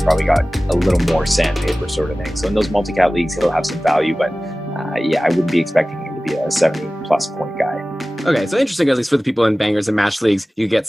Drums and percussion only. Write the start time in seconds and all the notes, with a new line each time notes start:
0.00 closed hi-hat
0.10 tambourine
0.18 closed hi-hat
0.36 kick, closed hi-hat
0.54 kick, snare, closed hi-hat, tambourine
0.72 closed hi-hat
0.82 snare
0.90 kick, closed hi-hat
0.95 closed hi-hat
1.00 snare
1.08 snare, closed hi-hat
1.26 closed hi-hat
1.44 snare, closed hi-hat
1.56 snare
1.62 closed hi-hat
1.68 snare
1.72 tambourine
2.26 snare
2.44 snare
2.62 snare
3.42 snare
3.70 snare
3.88 snare
5.13 snare
5.31 snare
5.49 snare
6.28 snare
6.57 snare
6.75 snare
8.01 snare
8.19 snare
8.37 snare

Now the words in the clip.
probably got a little more sandpaper sort of thing. So in those multi-cat leagues, he'll have some value, but uh, yeah, I wouldn't be expecting him to be a 70 plus point guy. Okay, so interesting, at least for the people in bangers and match leagues, you get